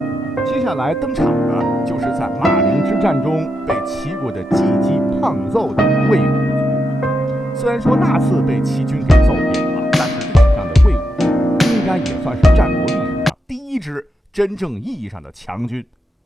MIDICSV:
0, 0, Header, 1, 4, 480
1, 0, Start_track
1, 0, Tempo, 833333
1, 1401, Time_signature, 4, 2, 24, 8
1, 7662, End_track
2, 0, Start_track
2, 0, Title_t, "Upright piano"
2, 0, Program_c, 0, 0
2, 0, Note_on_c, 0, 75, 90
2, 183, Note_off_c, 0, 75, 0
2, 214, Note_on_c, 0, 72, 67
2, 1384, Note_off_c, 0, 72, 0
2, 1411, Note_on_c, 0, 76, 100
2, 2103, Note_off_c, 0, 76, 0
2, 2129, Note_on_c, 0, 74, 69
2, 3302, Note_off_c, 0, 74, 0
2, 3333, Note_on_c, 0, 75, 91
2, 4024, Note_off_c, 0, 75, 0
2, 4046, Note_on_c, 0, 72, 67
2, 5221, Note_off_c, 0, 72, 0
2, 5249, Note_on_c, 0, 75, 90
2, 5942, Note_off_c, 0, 75, 0
2, 5970, Note_on_c, 0, 74, 71
2, 7142, Note_off_c, 0, 74, 0
2, 7169, Note_on_c, 0, 75, 89
2, 7662, Note_off_c, 0, 75, 0
2, 7662, End_track
3, 0, Start_track
3, 0, Title_t, "Felt piano"
3, 0, Program_c, 1, 0
3, 0, Control_c, 1, 64, 127
3, 0, Note_on_c, 1, 50, 63
3, 0, Note_on_c, 1, 51, 66
3, 0, Note_on_c, 1, 58, 66
3, 0, Note_on_c, 1, 60, 63
3, 0, Note_on_c, 1, 65, 80
3, 319, Note_off_c, 1, 51, 0
3, 321, Note_off_c, 1, 58, 0
3, 324, Note_off_c, 1, 60, 0
3, 326, Note_off_c, 1, 50, 0
3, 329, Note_off_c, 1, 65, 0
3, 677, Note_on_c, 1, 51, 72
3, 683, Note_on_c, 1, 58, 64
3, 687, Note_on_c, 1, 60, 60
3, 693, Note_on_c, 1, 62, 64
3, 698, Note_on_c, 1, 65, 82
3, 925, Note_on_c, 1, 82, 71
3, 1146, Note_off_c, 1, 82, 0
3, 1167, Note_on_c, 1, 77, 73
3, 1321, Note_off_c, 1, 51, 0
3, 1324, Note_off_c, 1, 58, 0
3, 1326, Note_off_c, 1, 60, 0
3, 1329, Note_off_c, 1, 62, 0
3, 1331, Note_off_c, 1, 65, 0
3, 1387, Note_off_c, 1, 77, 0
3, 1401, Note_on_c, 1, 64, 68
3, 1404, Note_on_c, 1, 55, 59
3, 1408, Control_c, 1, 64, 0
3, 1410, Note_on_c, 1, 60, 63
3, 1413, Note_on_c, 1, 62, 58
3, 1419, Note_on_c, 1, 65, 73
3, 1521, Control_c, 1, 64, 127
3, 2243, Note_off_c, 1, 64, 0
3, 2245, Note_off_c, 1, 55, 0
3, 2248, Note_off_c, 1, 60, 0
3, 2249, Note_off_c, 1, 62, 0
3, 2252, Note_off_c, 1, 65, 0
3, 2596, Note_on_c, 1, 64, 68
3, 2601, Note_on_c, 1, 55, 67
3, 2606, Note_on_c, 1, 60, 65
3, 2612, Note_on_c, 1, 62, 64
3, 2614, Note_on_c, 1, 65, 79
3, 3240, Note_off_c, 1, 64, 0
3, 3243, Note_off_c, 1, 55, 0
3, 3245, Note_off_c, 1, 60, 0
3, 3248, Note_off_c, 1, 62, 0
3, 3250, Note_off_c, 1, 65, 0
3, 3323, Note_on_c, 1, 48, 52
3, 3328, Control_c, 1, 64, 0
3, 3328, Note_on_c, 1, 56, 68
3, 3333, Note_on_c, 1, 58, 67
3, 3337, Note_on_c, 1, 60, 63
3, 3341, Note_on_c, 1, 63, 81
3, 3362, Note_on_c, 1, 49, 67
3, 3370, Note_off_c, 1, 48, 0
3, 3445, Control_c, 1, 64, 127
3, 4167, Note_off_c, 1, 56, 0
3, 4169, Note_off_c, 1, 58, 0
3, 4171, Note_off_c, 1, 60, 0
3, 4173, Note_off_c, 1, 63, 0
3, 4184, Note_off_c, 1, 49, 0
3, 4522, Note_on_c, 1, 49, 71
3, 4525, Note_on_c, 1, 56, 59
3, 4531, Note_on_c, 1, 58, 63
3, 4534, Note_on_c, 1, 60, 66
3, 4539, Note_on_c, 1, 63, 79
3, 5164, Note_off_c, 1, 49, 0
3, 5165, Note_off_c, 1, 56, 0
3, 5168, Note_off_c, 1, 58, 0
3, 5169, Note_off_c, 1, 60, 0
3, 5172, Note_off_c, 1, 63, 0
3, 5237, Note_on_c, 1, 51, 64
3, 5242, Note_on_c, 1, 53, 63
3, 5247, Control_c, 1, 64, 0
3, 5247, Note_on_c, 1, 58, 61
3, 5251, Note_on_c, 1, 60, 64
3, 5256, Note_on_c, 1, 63, 78
3, 5360, Control_c, 1, 64, 127
3, 6081, Note_off_c, 1, 51, 0
3, 6084, Note_off_c, 1, 53, 0
3, 6086, Note_off_c, 1, 58, 0
3, 6088, Note_off_c, 1, 60, 0
3, 6091, Note_off_c, 1, 63, 0
3, 6442, Note_on_c, 1, 62, 72
3, 6445, Note_on_c, 1, 53, 65
3, 6449, Note_on_c, 1, 58, 56
3, 6454, Note_on_c, 1, 60, 69
3, 6458, Note_on_c, 1, 63, 77
3, 7083, Note_off_c, 1, 62, 0
3, 7085, Note_off_c, 1, 53, 0
3, 7087, Note_off_c, 1, 58, 0
3, 7090, Note_off_c, 1, 60, 0
3, 7091, Note_off_c, 1, 63, 0
3, 7163, Note_on_c, 1, 51, 69
3, 7166, Note_on_c, 1, 53, 64
3, 7171, Note_on_c, 1, 58, 57
3, 7175, Note_on_c, 1, 60, 62
3, 7180, Note_on_c, 1, 63, 72
3, 7662, Note_off_c, 1, 51, 0
3, 7662, Note_off_c, 1, 53, 0
3, 7662, Note_off_c, 1, 58, 0
3, 7662, Note_off_c, 1, 60, 0
3, 7662, Note_off_c, 1, 63, 0
3, 7662, End_track
4, 0, Start_track
4, 0, Title_t, "Drums"
4, 5241, Note_on_c, 9, 36, 100
4, 5248, Note_on_c, 9, 42, 69
4, 5298, Note_off_c, 9, 36, 0
4, 5305, Note_off_c, 9, 42, 0
4, 5497, Note_on_c, 9, 42, 62
4, 5555, Note_off_c, 9, 42, 0
4, 5721, Note_on_c, 9, 26, 84
4, 5724, Note_on_c, 9, 38, 108
4, 5727, Note_on_c, 9, 54, 66
4, 5739, Note_on_c, 9, 42, 85
4, 5778, Note_off_c, 9, 26, 0
4, 5782, Note_off_c, 9, 38, 0
4, 5785, Note_off_c, 9, 54, 0
4, 5796, Note_off_c, 9, 42, 0
4, 5882, Note_on_c, 9, 42, 49
4, 5939, Note_off_c, 9, 42, 0
4, 5961, Note_on_c, 9, 36, 89
4, 5970, Note_on_c, 9, 42, 61
4, 6019, Note_off_c, 9, 36, 0
4, 6028, Note_off_c, 9, 42, 0
4, 6195, Note_on_c, 9, 42, 70
4, 6198, Note_on_c, 9, 36, 82
4, 6253, Note_off_c, 9, 42, 0
4, 6256, Note_off_c, 9, 36, 0
4, 6454, Note_on_c, 9, 42, 57
4, 6512, Note_off_c, 9, 42, 0
4, 6683, Note_on_c, 9, 26, 86
4, 6683, Note_on_c, 9, 54, 75
4, 6687, Note_on_c, 9, 38, 105
4, 6688, Note_on_c, 9, 42, 83
4, 6741, Note_off_c, 9, 26, 0
4, 6741, Note_off_c, 9, 54, 0
4, 6744, Note_off_c, 9, 38, 0
4, 6746, Note_off_c, 9, 42, 0
4, 6946, Note_on_c, 9, 42, 68
4, 7004, Note_off_c, 9, 42, 0
4, 7162, Note_on_c, 9, 36, 108
4, 7169, Note_on_c, 9, 42, 78
4, 7220, Note_off_c, 9, 36, 0
4, 7227, Note_off_c, 9, 42, 0
4, 7419, Note_on_c, 9, 42, 62
4, 7477, Note_off_c, 9, 42, 0
4, 7640, Note_on_c, 9, 26, 86
4, 7643, Note_on_c, 9, 38, 106
4, 7662, Note_off_c, 9, 26, 0
4, 7662, Note_off_c, 9, 38, 0
4, 7662, End_track
0, 0, End_of_file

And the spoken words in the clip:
接下来登场的就是在马陵之战中被齐国的季姬胖揍的魏武卒。虽然说那次被齐军给揍扁了，但是历史上的魏武卒应该也算是战国历史上第一支真正意义上的强军。